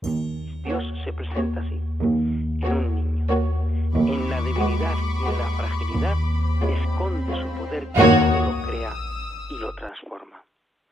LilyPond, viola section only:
\new Staff \with { instrumentName = "Viola section" } { \time 3/4 \key ees \minor \tempo 4 = 91 r4 bes4 bes4 | r4 bes4 bes4 | r4 gis4 gis4 | r4 aes4 aes4 |
bes8 r2 r8 | }